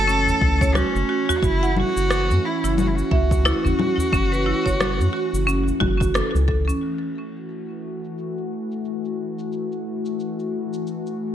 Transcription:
Already playing: F#1 E3 A3 C#4 A4
0.08 C#4, shaker
0.27 udu, shaker
0.41 C#2, kick
0.61 C#5, kick, shaker
0.75 C#4 F#4, cross-stick, low conga, shaker
0.95 F#1, shaker
1.09 F#4
1.29 F#4, udu, shaker
1.38 F#4
1.42 F#1 E4 F#4, kick, shaker
1.63 F#5, shaker
1.77 F#4, low conga
1.97 F#1, shaker
2.11 cross-stick, shaker
2.30 F#2, shaker
2.45 E4
2.64 F#1 E4, shaker
2.78 F#4, low conga, shaker
2.87 E4
2.95 F#4, shaker
3.11 C#2 E5, kick
3.31 kick, shaker
3.45 E4, cross-stick, shaker
3.65 F#1 C#4, udu, shaker
3.79 F#4, low conga
3.98 udu, shaker
4.13 F#1 C#4, kick, shaker
4.32 B4, shaker
4.46 E4
4.66 F#1 C#5, kick, shaker
4.81 cross-stick, low conga, shaker
5.00 F#2, shaker
5.13 F#4
5.33 F#1, shaker
5.47 C#4, shaker
5.67 udu, shaker
5.80 F#1 F#4, kick, low conga
6.00 F#4, kick, shaker
6.14 A4, cross-stick, shaker
6.35 C#2, shaker
6.48 A4, kick
6.68 C#4, udu, shaker
6.82 E3 A3 F#4, crash
7.03 shaker
7.36 shaker
7.50 shaker
7.70 shaker
8.04 shaker
8.18 shaker
8.38 shaker
8.71 shaker
8.85 shaker
9.05 shaker
9.39 shaker
9.52 shaker
9.72 shaker
10.06 shaker
10.20 shaker
10.39 shaker
10.73 shaker
10.87 shaker
11.07 shaker

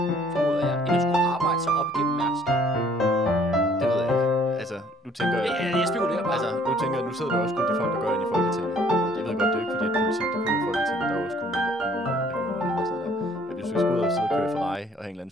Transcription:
Already playing: A5
0.09 E3
0.35 D3 D5
0.62 C3
0.89 F3 F5
1.14 A5
1.40 E3 C6
1.67 D6
1.94 D3 C6
2.20 A#5
2.47 C3 F5
2.74 A#2
3.00 A2 C5
3.26 F2 D5
3.53 G2 E5
3.81 A#2 D5
4.08 C3 C4 G4 C5
5.20 F3 G5 G6
5.34 A4
5.48 C4 F5 F6
5.59 F3
5.73 F3 E5 E6
5.86 G4
5.98 A#3 D5 D6
6.12 G3
6.24 E3 C5 C6
6.39 G4
6.52 C4
6.65 A#3 A#4 A#5
6.79 E3 C5 C6
6.93 G4
7.06 C4
7.18 A#3
7.30 F3 F5 F6
7.44 F4
7.57 C4 D5 D6
7.69 A3
7.82 E3 C5 C6
7.95 G4
8.07 C4 A#4 A#5
8.22 A#3
8.34 F3 A4 A5
8.48 F4
8.63 C4
8.76 A3 G4 G5
8.89 F3 A4 A5
9.02 F4
9.15 C4
9.28 A3
9.40 A3 F5 F6
9.54 F4
9.68 C4
9.80 A3
9.94 A3 A5 A6
10.07 F4
10.20 C4 C6 C7
10.34 A3
10.47 D3 A#5 A#6
10.61 F4
10.74 D4 G5 G6
10.87 A#3
11.00 D3 F5 F6
11.14 F4
11.28 D4
11.41 A#3
11.53 A#3 G5 G6
11.67 A#4
11.80 D4 F5 F6
11.93 A#3
12.05 C3 E5 E6
12.20 C4
12.33 A#3 C5 C6
12.47 G3
12.61 F3 A5
12.69 G5
12.76 F4 A4 A5
12.90 C4
13.06 A3
13.21 F3
13.35 F4
13.49 C4
13.63 A3
13.75 F3 F4 A4 D5
14.02 E5
14.17 G5
14.30 D3 A4 D5 F5
14.56 G5

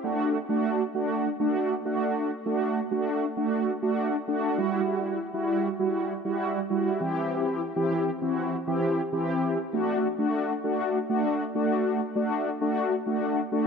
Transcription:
0.04 A3 D4 F#4
0.49 A3 D4 F#4
0.95 A3 D4 F#4
1.40 A3 D4 F#4
1.85 A3 D4 F#4
2.46 A3 D4 F#4
2.91 A3 D4 F#4
3.37 A3 D4 F#4
3.82 A3 D4 F#4
4.28 A3 D4 F#4
4.58 G3 E4 F#4
5.34 G3 E4 F#4
5.79 G3 E4 F#4
6.25 G3 E4 F#4
6.70 G3 E4 F#4
7.01 E3 C4 E4 G4
7.76 E3 C4 E4 G4
8.22 E3 C4 E4 F#4
8.67 E3 C4 E4 G4
9.12 E3 C4 E4 G4
9.73 A3 D4 F#4
10.19 A3 D4 F#4
10.64 A3 D4 F#4
11.10 A3 D4 F#4
11.55 A3 D4 F#4
12.16 A3 D4 F#4
12.61 A3 D4 F#4
13.06 A3 D4 F#4
13.52 A3 D4 F#4

